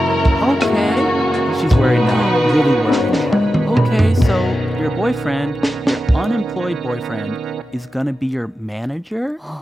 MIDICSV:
0, 0, Header, 1, 5, 480
1, 0, Start_track
1, 0, Key_signature, 5, "major"
1, 0, Tempo, 724638
1, 1133, Time_signature, 6, 3, 24, 8
1, 1133, Tempo, 780234
1, 1613, Tempo, 829876
1, 2093, Tempo, 896861
1, 2573, Tempo, 934579
1, 5113, End_track
2, 0, Start_track
2, 0, Title_t, "Upright piano"
2, 0, Program_c, 0, 0
2, 0, Control_c, 0, 64, 127
2, 0, Note_on_c, 0, 30, 53
2, 0, Note_on_c, 0, 42, 49
2, 0, Note_on_c, 0, 58, 63
2, 0, Note_on_c, 0, 64, 60
2, 0, Note_on_c, 0, 66, 63
2, 0, Note_on_c, 0, 68, 59
2, 0, Note_on_c, 0, 73, 70
2, 334, Note_off_c, 0, 58, 0
2, 336, Note_off_c, 0, 64, 0
2, 337, Note_off_c, 0, 66, 0
2, 338, Note_off_c, 0, 68, 0
2, 340, Note_off_c, 0, 73, 0
2, 402, Note_on_c, 0, 58, 54
2, 406, Note_on_c, 0, 64, 53
2, 408, Note_on_c, 0, 66, 51
2, 414, Note_on_c, 0, 68, 54
2, 414, Note_on_c, 0, 76, 64
2, 1060, Note_off_c, 0, 58, 0
2, 1062, Note_off_c, 0, 64, 0
2, 1063, Note_off_c, 0, 66, 0
2, 1066, Note_off_c, 0, 68, 0
2, 1066, Note_off_c, 0, 76, 0
2, 1110, Note_off_c, 0, 30, 0
2, 1111, Note_off_c, 0, 42, 0
2, 1132, Note_on_c, 0, 59, 62
2, 1135, Note_on_c, 0, 63, 59
2, 1137, Note_on_c, 0, 35, 55
2, 1140, Note_on_c, 0, 47, 51
2, 1141, Control_c, 0, 64, 0
2, 1141, Note_on_c, 0, 66, 56
2, 1142, Note_on_c, 0, 82, 59
2, 1143, Note_on_c, 0, 73, 69
2, 1237, Control_c, 0, 64, 127
2, 1779, Note_off_c, 0, 59, 0
2, 1781, Note_off_c, 0, 63, 0
2, 1784, Note_off_c, 0, 66, 0
2, 1784, Note_off_c, 0, 82, 0
2, 1785, Note_off_c, 0, 73, 0
2, 1838, Note_on_c, 0, 59, 63
2, 1839, Note_on_c, 0, 63, 57
2, 1844, Note_on_c, 0, 66, 60
2, 1845, Note_on_c, 0, 82, 59
2, 1848, Note_on_c, 0, 72, 58
2, 1889, Note_on_c, 0, 73, 70
2, 1894, Note_off_c, 0, 72, 0
2, 2088, Note_on_c, 0, 75, 57
2, 2310, Note_off_c, 0, 75, 0
2, 2326, Note_on_c, 0, 83, 56
2, 2496, Note_off_c, 0, 59, 0
2, 2497, Note_off_c, 0, 63, 0
2, 2499, Note_off_c, 0, 66, 0
2, 2499, Note_off_c, 0, 82, 0
2, 2519, Note_off_c, 0, 73, 0
2, 2549, Note_on_c, 0, 59, 60
2, 2554, Note_off_c, 0, 35, 0
2, 2555, Note_off_c, 0, 47, 0
2, 2555, Note_off_c, 0, 83, 0
2, 2559, Note_on_c, 0, 63, 58
2, 2567, Note_on_c, 0, 35, 61
2, 2568, Note_on_c, 0, 66, 54
2, 2579, Note_on_c, 0, 70, 58
2, 2581, Control_c, 0, 64, 0
2, 2587, Note_on_c, 0, 73, 71
2, 2677, Control_c, 0, 64, 127
2, 4290, Note_off_c, 0, 59, 0
2, 4299, Note_off_c, 0, 63, 0
2, 4307, Note_off_c, 0, 35, 0
2, 4308, Note_off_c, 0, 66, 0
2, 4318, Note_off_c, 0, 70, 0
2, 4327, Note_off_c, 0, 73, 0
2, 5113, End_track
3, 0, Start_track
3, 0, Title_t, "String section"
3, 0, Program_c, 1, 48
3, 0, Note_on_c, 1, 61, 59
3, 0, Note_on_c, 1, 64, 60
3, 0, Note_on_c, 1, 70, 82
3, 379, Note_off_c, 1, 70, 0
3, 381, Note_off_c, 1, 61, 0
3, 381, Note_off_c, 1, 64, 0
3, 399, Note_on_c, 1, 66, 78
3, 411, Note_on_c, 1, 58, 59
3, 411, Note_on_c, 1, 61, 55
3, 1111, Note_off_c, 1, 58, 0
3, 1111, Note_off_c, 1, 61, 0
3, 1126, Note_on_c, 1, 71, 88
3, 1127, Note_off_c, 1, 66, 0
3, 1133, Note_on_c, 1, 63, 67
3, 1135, Note_on_c, 1, 66, 65
3, 2070, Note_off_c, 1, 63, 0
3, 2071, Note_off_c, 1, 66, 0
3, 2090, Note_off_c, 1, 71, 0
3, 5113, End_track
4, 0, Start_track
4, 0, Title_t, "Tonewheel organ"
4, 0, Program_c, 2, 16
4, 0, Note_on_c, 2, 52, 53
4, 0, Note_on_c, 2, 56, 50
4, 0, Note_on_c, 2, 58, 47
4, 0, Note_on_c, 2, 66, 60
4, 1108, Note_off_c, 2, 58, 0
4, 1108, Note_off_c, 2, 66, 0
4, 1110, Note_off_c, 2, 52, 0
4, 1110, Note_off_c, 2, 56, 0
4, 1130, Note_on_c, 2, 61, 48
4, 1131, Note_on_c, 2, 51, 55
4, 1133, Note_on_c, 2, 59, 48
4, 1133, Note_on_c, 2, 71, 58
4, 2551, Note_off_c, 2, 51, 0
4, 2551, Note_off_c, 2, 61, 0
4, 2552, Note_off_c, 2, 59, 0
4, 2552, Note_off_c, 2, 71, 0
4, 2572, Note_on_c, 2, 51, 64
4, 2573, Note_on_c, 2, 59, 57
4, 2576, Note_on_c, 2, 70, 68
4, 2578, Note_on_c, 2, 61, 57
4, 4312, Note_off_c, 2, 51, 0
4, 4313, Note_off_c, 2, 59, 0
4, 4316, Note_off_c, 2, 70, 0
4, 4317, Note_off_c, 2, 61, 0
4, 5113, End_track
5, 0, Start_track
5, 0, Title_t, "Drums"
5, 165, Note_on_c, 9, 42, 36
5, 169, Note_on_c, 9, 36, 71
5, 231, Note_off_c, 9, 42, 0
5, 235, Note_off_c, 9, 36, 0
5, 402, Note_on_c, 9, 42, 86
5, 410, Note_on_c, 9, 37, 89
5, 468, Note_off_c, 9, 42, 0
5, 476, Note_off_c, 9, 37, 0
5, 642, Note_on_c, 9, 42, 38
5, 709, Note_off_c, 9, 42, 0
5, 886, Note_on_c, 9, 42, 44
5, 952, Note_off_c, 9, 42, 0
5, 1133, Note_on_c, 9, 36, 97
5, 1134, Note_on_c, 9, 42, 82
5, 1195, Note_off_c, 9, 36, 0
5, 1195, Note_off_c, 9, 42, 0
5, 1365, Note_on_c, 9, 42, 47
5, 1427, Note_off_c, 9, 42, 0
5, 1612, Note_on_c, 9, 42, 32
5, 1670, Note_off_c, 9, 42, 0
5, 1860, Note_on_c, 9, 38, 45
5, 1918, Note_off_c, 9, 38, 0
5, 1983, Note_on_c, 9, 38, 42
5, 2041, Note_off_c, 9, 38, 0
5, 2096, Note_on_c, 9, 48, 61
5, 2149, Note_off_c, 9, 48, 0
5, 2211, Note_on_c, 9, 47, 57
5, 2265, Note_off_c, 9, 47, 0
5, 2331, Note_on_c, 9, 45, 67
5, 2385, Note_off_c, 9, 45, 0
5, 2451, Note_on_c, 9, 43, 70
5, 2504, Note_off_c, 9, 43, 0
5, 2573, Note_on_c, 9, 36, 79
5, 2575, Note_on_c, 9, 49, 70
5, 2625, Note_off_c, 9, 36, 0
5, 2626, Note_off_c, 9, 49, 0
5, 3300, Note_on_c, 9, 38, 48
5, 3351, Note_off_c, 9, 38, 0
5, 3422, Note_on_c, 9, 38, 54
5, 3473, Note_off_c, 9, 38, 0
5, 3533, Note_on_c, 9, 36, 68
5, 3585, Note_off_c, 9, 36, 0
5, 5113, End_track
0, 0, End_of_file